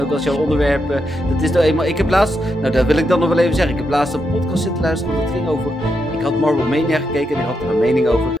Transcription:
0.00 0.44 A1 medium
0.00 0.44 A2 medium
0.00 0.48 C4 medium
0.00 0.44 C5 medium
0.00 1.97 C5 medium
0.00 1.97 A5 medium
0.48 1.98 F1 soft
0.48 1.98 F2 medium
0.48 0.99 D4 medium
0.48 3.49 A4 soft
0.48 taiko medium
0.99 1.50 C4 medium
1.24 taiko medium
1.50 2.01 F4 medium
2.00 3.50 A1 soft
2.00 3.50 A2 soft
2.00 2.76 A3 medium
2.00 5.02 C5 soft
2.00 5.02 A5 soft
2.00 taiko medium
2.77 3.02 B3 medium
2.77 taiko medium
3.02 3.53 C4 medium
3.53 5.03 F1 medium
3.53 5.03 F2 medium
3.53 4.03 D4 medium
3.53 5.02 A4 soft
3.53 taiko medium
4.03 4.55 C4 medium
4.30 taiko low-mid medium
4.54 5.05 F4 medium
4.54 taiko high medium
4.80 taiko low medium
5.05 5.14 A1 medium
5.05 5.14 A2 medium
5.05 5.80 C4 medium
5.05 5.30 E4 medium
5.05 5.29 A4 medium
5.05 8.08 A5 soft
5.05 taiko medium
5.31 5.39 A1 soft
5.31 5.39 A2 soft
5.31 5.39 A4 soft
5.31 5.40 C5 soft
5.56 5.65 A1 soft
5.56 5.65 A2 soft
5.56 5.64 A4 soft
5.56 5.65 A4 soft
5.80 5.90 A1 medium
5.80 5.91 A2 medium
5.80 6.07 D4 medium
5.80 6.05 E4 medium
5.80 6.05 A4 medium
5.80 taiko soft
6.06 6.16 A1 soft
6.06 6.16 A2 soft
6.06 6.58 E4 medium
6.06 6.14 A4 soft
6.06 6.15 C5 soft
6.31 6.42 A1 soft
6.31 6.41 A2 soft
6.31 6.39 A4 medium
6.31 6.40 A4 soft
6.57 6.67 F1 medium
6.57 6.66 F2 medium
6.57 6.82 F4 medium
6.57 7.18 F4 medium
6.57 6.81 A4 medium
6.83 6.92 F1 soft
6.83 6.92 F2 soft
6.83 6.91 A4 soft
6.83 6.91 C5 soft
7.08 7.17 F1 soft
7.08 7.17 F2 soft
7.08 7.16 A4 soft
7.33 7.43 F1 medium
7.33 7.43 F2 medium
7.33 7.58 F4 medium
7.33 7.60 G4 medium
7.33 7.58 A4 medium
7.60 7.69 F1 soft
7.60 7.69 F2 soft
7.60 7.68 A4 soft
7.60 8.10 A4 medium
7.60 7.68 C5 medium
7.85 7.94 F1 soft
7.85 7.94 F2 soft
7.85 7.93 A4 soft
8.11 8.20 A1 medium
8.11 8.19 A2 medium
8.11 8.35 E4 medium
8.11 8.37 E4 medium
8.11 8.35 A4 soft
8.11 8.37 A5 soft
8.11 taiko soft

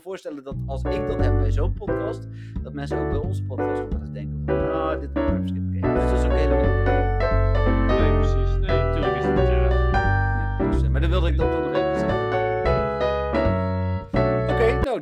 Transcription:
0.51 0.94 B1 medium
0.85 1.17 D4 soft
0.85 1.18 F#4 soft
0.85 1.18 A4 soft
0.85 1.19 C#5 medium
0.97 1.07 C#2 medium
1.08 1.18 A1 medium
1.19 1.71 F#1 medium
1.19 1.39 D4 soft
1.19 1.39 F#4 soft
1.19 1.39 A4 soft
1.19 1.40 D5 soft
1.76 muted upright bass stroke soft
1.87 2.52 A1 medium
1.87 2.07 E4 soft
1.87 2.08 G4 soft
1.87 2.08 B4 soft
1.87 2.08 C5 soft
2.56 3.08 D2 medium
2.91 3.10 E4 soft
2.91 3.10 F#4 soft
2.91 3.10 A4 soft
2.91 3.11 D5 medium
3.12 3.23 F#1 medium
3.24 3.89 G1 medium
3.58 3.78 D4 medium
3.58 3.78 F#4 soft
3.58 3.78 A4 soft
3.58 3.79 B4 medium
3.91 4.57 D2 medium
4.48 4.92 C#4 medium
4.48 4.92 E4 medium
4.48 4.92 G4 medium
4.48 4.93 B4 medium
4.60 5.25 C#2 medium
5.16 5.27 D4 medium
5.16 5.27 E4 medium
5.16 5.27 A#4 medium
5.16 5.28 C#5 medium
5.28 5.80 F#2 medium
5.83 5.95 A#1 medium
5.83 6.27 B2 medium
5.83 5.96 D4 medium
5.83 5.96 F#4 medium
5.83 6.28 A4 medium
5.83 6.28 E5 medium
5.95 6.61 B1 medium
5.95 6.50 D4 medium
5.95 6.31 F#4 soft
5.95 6.28 B4 medium
6.30 6.50 F#4 medium
6.30 6.51 A4 medium
6.30 6.62 C#5 medium
6.51 6.63 C#4 medium
6.51 6.63 D4 medium
6.51 6.63 F#4 medium
6.51 6.63 A4 medium
6.64 7.29 F#1 medium
6.64 6.85 F#4 soft
6.64 6.87 A4 medium
6.64 6.84 D5 medium
6.86 6.97 C#4 medium
6.86 6.97 D4 medium
6.86 6.97 F#4 medium
6.86 7.21 A4 medium
6.86 6.98 B4 medium
6.86 7.30 D5 medium
6.86 7.18 F#5 medium
7.20 7.55 A4 medium
7.20 7.86 C5 medium
7.20 7.55 E5 medium
7.31 7.97 F#1 medium
7.55 7.66 A4 medium
7.55 7.90 D5 medium
7.66 7.97 A3 medium
7.66 7.99 C4 medium
7.66 7.99 E4 medium
7.66 7.89 A4 medium
7.89 8.54 G4 medium
7.89 7.99 A4 medium
7.89 8.53 D#5 medium
7.99 8.65 F1 medium
7.99 8.19 A3 medium
7.99 8.20 D4 medium
7.99 8.20 D#4 medium
7.99 8.20 A4 medium
8.68 9.00 E1 medium
8.68 9.03 G4 medium
8.68 9.33 B4 medium
8.68 9.00 E5 medium
9.01 9.34 D2 medium
9.01 9.23 F#4 medium
9.01 9.37 G4 medium
9.01 9.38 D5 medium
9.23 9.35 G3 medium
9.23 9.35 B3 medium
9.23 9.36 D4 medium
9.23 9.36 F#4 medium
9.36 9.88 B1 medium
9.36 10.02 F#4 medium
9.36 10.02 G4 medium
9.36 9.69 C#5 medium
9.71 9.93 D5 medium
9.92 10.04 G#1 medium
9.92 10.58 A#4 medium
9.92 10.58 D5 medium
9.92 10.57 G5 loud
10.04 10.56 G1 medium
10.60 10.71 B1 medium
10.60 10.71 G3 medium
10.60 10.71 A#3 soft
10.60 10.71 D4 medium
10.60 10.72 E4 medium
10.73 11.37 C2 medium
11.40 12.05 D2 medium
11.40 11.75 E4 medium
11.40 11.75 F#4 medium
11.40 11.76 B4 medium
11.75 11.95 E4 medium
11.75 12.09 F#4 medium
11.75 12.10 C#5 medium
11.95 12.07 F#3 medium
11.95 12.07 A3 medium
11.95 12.08 C#4 medium
11.95 12.08 E4 medium
12.08 12.61 A1 medium
12.08 12.74 F#4 medium
12.08 12.31 A4 medium
12.08 12.30 D5 medium
12.32 12.75 A4 medium
12.32 12.75 C#5 medium
12.32 12.66 F#5 medium
12.64 12.76 C2 medium
12.64 13.00 G#4 medium
12.64 13.00 B4 medium
12.64 13.00 E5 loud
12.77 13.42 C#2 medium
13.01 13.43 G#4 medium
13.01 13.43 B4 medium
13.01 13.35 D#5 medium
13.33 13.44 A#3 medium
13.33 13.44 C#4 medium
13.33 13.44 D4 medium
13.33 13.44 E4 medium
13.33 13.98 A#4 medium
13.33 13.98 C#5 medium
13.33 13.98 E5 medium
13.45 13.97 F#2 medium
14.01 muted upright bass stroke soft
14.13 14.78 B1 medium
14.13 14.33 A3 medium
14.13 14.33 C#4 soft
14.13 14.34 D4 medium
14.13 14.34 F#4 medium
14.13 14.48 A4 medium
14.13 14.79 C#5 medium
14.13 14.50 E5 medium
14.49 14.82 F#4 medium
14.49 14.82 A4 medium
14.49 14.84 D5 medium

